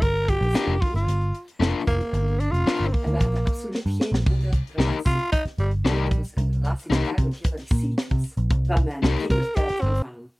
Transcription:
0.02 0.37 G1 loud
0.02 0.30 A#4 loud
0.02 kick medium
0.02 closed hi-hat medium
0.16 closed hi-hat soft
0.28 0.82 G4 loud
0.28 kick medium
0.28 closed hi-hat medium
0.41 0.53 A#1 medium
0.41 closed hi-hat medium
0.54 0.72 D4 medium
0.54 0.72 F4 medium
0.54 0.73 A#4 medium
0.54 muted picked electric bass stroke soft
0.54 snare loud
0.67 0.79 F1 medium
0.67 closed hi-hat soft
0.81 0.94 F4 medium
0.81 kick medium
0.81 open hi-hat medium
0.94 1.06 G1 medium
0.94 1.45 F4 medium
0.94 snare soft
0.94 closed hi-hat soft
1.08 1.31 G1 medium
1.08 closed hi-hat loud
1.21 closed hi-hat soft
1.35 closed hi-hat medium
1.48 closed hi-hat soft
1.60 1.72 F1 medium
1.60 1.80 D4 medium
1.60 1.81 F4 loud
1.60 1.81 A#4 loud
1.60 snare loud
1.87 1.99 F1 medium
1.87 2.41 A#3 medium
1.87 kick medium
1.87 closed hi-hat medium
2.01 closed hi-hat medium
2.13 2.48 G1 loud
2.13 closed hi-hat medium
2.28 closed hi-hat soft
2.40 2.53 D4 medium
2.40 closed hi-hat medium
2.51 2.65 F1 medium
2.51 2.88 F4 loud
2.51 closed hi-hat medium
2.67 2.85 D4 medium
2.67 2.85 F4 medium
2.67 2.85 A#4 loud
2.67 muted picked electric bass stroke soft
2.67 snare loud
2.80 2.92 G1 medium
2.80 closed hi-hat soft
2.86 2.95 C4 medium
2.93 3.73 A#3 medium
2.93 kick medium
2.93 open hi-hat medium
3.06 3.18 D2 medium
3.06 closed hi-hat soft
3.20 3.44 A#1 medium
3.20 kick medium
3.20 closed hi-hat loud
3.34 snare soft
3.47 kick medium
3.47 closed hi-hat medium
3.60 closed hi-hat soft
3.75 snare medium
3.86 3.98 G2 medium
4.01 snare loud
4.12 4.24 A#1 medium
4.12 snare loud
4.26 4.61 C2 loud
4.26 kick loud
4.26 crash loud
4.41 closed hi-hat soft
4.53 kick medium
4.53 closed hi-hat medium
4.67 closed hi-hat medium
4.78 4.90 C2 medium
4.78 4.96 D#4 medium
4.78 4.97 G4 medium
4.78 4.97 A#4 loud
4.78 snare loud
4.92 closed hi-hat medium
5.06 5.17 C3 medium
5.06 5.30 F4 loud
5.06 kick loud
5.06 closed hi-hat medium
5.19 closed hi-hat medium
5.32 5.44 D#4 loud
5.32 kick loud
5.32 closed hi-hat loud
5.45 muted picked electric bass stroke soft
5.45 snare soft
5.45 closed hi-hat medium
5.58 5.82 G1 medium
5.58 5.71 G3 medium
5.58 closed hi-hat medium
5.71 closed hi-hat soft
5.85 6.11 C2 medium
5.85 6.23 G3 medium
5.85 6.05 D#4 medium
5.85 6.05 G4 medium
5.85 6.06 A#4 loud
5.85 snare loud
5.98 closed hi-hat medium
6.11 6.23 A#1 loud
6.11 kick medium
6.11 closed hi-hat medium
6.25 closed hi-hat medium
6.37 6.72 C2 loud
6.37 closed hi-hat loud
6.53 closed hi-hat medium
6.65 closed hi-hat medium
6.79 closed hi-hat medium
6.90 7.02 C2 medium
6.90 7.08 D#4 medium
6.90 7.09 G4 medium
6.90 7.09 A#4 medium
6.90 snare loud
7.05 closed hi-hat medium
7.18 7.30 C3 loud
7.18 kick medium
7.18 closed hi-hat medium
7.31 snare soft
7.31 closed hi-hat soft
7.44 kick medium
7.44 closed hi-hat loud
7.58 snare soft
7.58 closed hi-hat medium
7.71 7.94 A#2 medium
7.71 kick loud
7.71 closed hi-hat medium
7.83 closed hi-hat soft
7.98 snare loud
8.10 8.22 C3 medium
8.10 kick medium
8.10 closed hi-hat soft
8.24 closed hi-hat medium
8.37 8.51 A#1 medium
8.37 closed hi-hat medium
8.50 8.85 C2 loud
8.50 kick loud
8.50 closed hi-hat medium
8.65 closed hi-hat soft
8.77 kick medium
8.77 closed hi-hat medium
8.91 closed hi-hat soft
9.02 9.15 C2 loud
9.02 9.23 D#4 medium
9.02 9.23 G4 loud
9.02 9.23 A#4 loud
9.02 snare loud
9.17 closed hi-hat medium
9.30 9.41 C3 loud
9.30 9.57 A#4 loud
9.30 kick medium
9.30 closed hi-hat medium
9.43 closed hi-hat medium
9.55 9.82 G4 loud
9.55 kick loud
9.55 closed hi-hat loud
9.69 muted picked electric bass stroke soft
9.69 snare soft
9.69 closed hi-hat medium
9.81 10.02 G1 loud
9.81 10.02 C4 loud
9.81 closed hi-hat medium
9.95 closed hi-hat soft

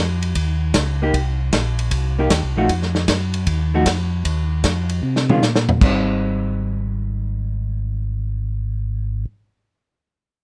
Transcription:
0.00 0.34 F2 medium
0.22 ride soft
0.35 0.73 D#2 medium
0.35 kick soft
0.35 ride medium
0.74 1.12 C#2 medium
0.74 kick soft
0.74 snare medium
0.74 hi-hat pedal medium
0.74 ride medium
1.02 1.13 A#3 medium
1.02 1.13 D#4 medium
1.02 1.14 G4 medium
1.14 1.51 C2 medium
1.14 kick soft
1.14 ride medium
1.53 1.90 A#1 medium
1.53 kick soft
1.53 snare medium
1.53 hi-hat pedal medium
1.53 ride medium
1.79 ride soft
1.91 2.29 C2 medium
1.91 kick soft
1.91 ride medium
2.19 2.30 A#3 medium
2.19 2.30 D#4 medium
2.19 2.30 G4 medium
2.30 2.43 D#2 medium
2.30 kick soft
2.30 snare medium
2.30 hi-hat pedal medium
2.30 ride medium
2.43 2.56 C2 medium
2.56 2.68 A#1 medium
2.56 2.68 F3 medium
2.56 2.69 A3 medium
2.56 2.69 D#4 medium
2.56 2.69 F#4 medium
2.69 3.07 F2 medium
2.69 kick soft
2.69 ride medium
2.82 snare soft
2.95 snare soft
3.08 3.46 F#2 medium
3.08 kick soft
3.08 snare medium
3.08 hi-hat pedal medium
3.08 ride medium
3.34 ride soft
3.47 3.85 D#2 medium
3.47 kick soft
3.47 ride medium
3.74 3.85 F3 medium
3.74 3.86 A3 medium
3.74 3.86 D#4 medium
3.74 3.86 F#4 medium
3.86 4.24 F2 medium
3.86 kick soft
3.86 snare medium
3.86 hi-hat pedal medium
3.86 ride medium
4.25 4.63 D#2 medium
4.25 kick soft
4.25 ride medium
4.64 5.02 F2 medium
4.64 kick soft
4.64 snare medium
4.64 hi-hat pedal soft
4.64 ride medium
4.89 ride soft
5.03 5.41 C3 medium
5.16 snare soft
5.29 5.41 D#3 medium
5.29 5.41 G#3 medium
5.29 5.42 C#4 medium
5.29 5.42 F4 medium
5.29 mid tom medium
5.42 5.80 A#2 medium
5.42 snare medium
5.42 hi-hat pedal medium
5.56 snare medium
5.69 floor tom medium
5.81 9.26 G#1 medium
5.81 9.30 G3 medium
5.81 9.32 C4 medium
5.81 9.33 D#4 medium
5.81 kick medium
5.81 china medium

